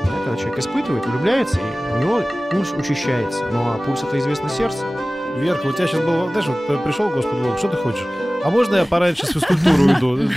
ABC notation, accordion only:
X:1
M:3/4
L:1/8
Q:"Swing" 1/4=122
K:Gmix
V:1 name="Accordion"
B B A G B c | d4- d z | B B A G B A | G B c2 d2 |
B B A G B A | G B c2 d2 |]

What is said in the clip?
Да? Когда человек испытывает, влюбляется, и у него пульс учащается. Ну а пульс это известно сердце. Верка, у тебя сейчас был, знаешь, вот пришел Господу Богу, что ты хочешь? А можно я пораньше с физкультуры уйду?